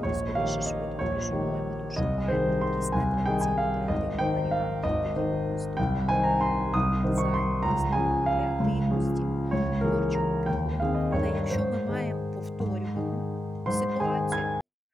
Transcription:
<<
  \new Staff \with { instrumentName = "Grand piano" } { \time 3/4 \key aes \major \tempo 4 = 187 des''4 f''4 ees''4 | des''2. | ees''4 c''4 c'''4 | aes''4 g''8 aes''8 f''4 |
ees''4 g''4 f''4 | ees''2. | g''4 aes''8 bes''8 c'''4 | ees'''4. des'''8 c'''4 |
bes''4 aes''4 f''4~ | f''2. | des''4 bes'4 bes''4 | g''4 f''8 ees''8 des''4 |
c''2.~ | c''2~ c''8 r8 | <c'' c'''>4 <aes' aes''>4 <aes'' aes'''>4 | }
  \new Staff \with { instrumentName = "Grand piano" } { \clef bass \time 3/4 \key aes \major bes,,4 <ees ees' g'>2 | bes,,4 <ees ees' g'>2 | c,4 <ees ees' aes'>2 | c,4 <ees ees' aes'>2 |
aes,,4 <ees ees' c''>2 | aes,,4 <ees ees' c''>2 | c,4 <ees ees' c''>2 | c,4 <ees ees' c''>2 |
des,4 <f des' aes'>2 | des,4 <f des' aes'>2 | des,4 <fes bes aes'>2 | ees,4 <ees c' aes'>4 <g, ees ees' bes'>4 |
aes,4 <ees ees' aes'>2 | aes,4 <ees ees' aes'>2 | aes,4 <ees ees'>2 | }
>>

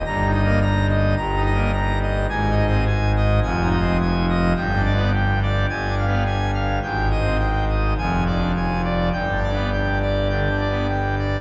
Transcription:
<<
  \new Staff \with { instrumentName = "Pipe organ" } { \time 4/4 \key ees \major \tempo 4 = 106 bes''8 ees''8 bes''8 ees''8 bes''8 ees''8 bes''8 ees''8 | \key g \phrygian aes''8 ees''8 aes''8 ees''8 aes''8 ees''8 aes''8 ees''8 | g''8 d''8 g''8 d''8 aes''8 f''8 aes''8 f''8 | g''8 ees''8 g''8 ees''8 aes''8 d''8 aes''8 d''8 |
g''8 d''8 g''8 d''8 g''8 d''8 g''8 d''8 | }
  \new Staff \with { instrumentName = "Pipe organ" } { \clef bass \time 4/4 \key ees \major << { \tuplet 3/2 { g,8 ees'8 bes8 } r4 \tuplet 3/2 { g,8 ees'8 bes8 } r4 | \key g \phrygian \tuplet 3/2 { aes,8 ees'8 c'8 } r4 \tuplet 3/2 { f,8 ees'8 c'8 } r4 | \tuplet 3/2 { g,8 d'8 b8 } r4 \tuplet 3/2 { g,8 d'8 b8 } r4 | \tuplet 3/2 { aes,4 c'8 } r4 \tuplet 3/2 { f,4 d'8 } r4 |
\tuplet 3/2 { g,8 d'8 b8 } r4 \tuplet 3/2 { d8 d'8 b8 } r4 | } \\ { g,,2 g,,2 | aes,,2 f,,2 | g,,2 g,,2 | aes,,2 f,,2 |
g,,1 | } >> }
>>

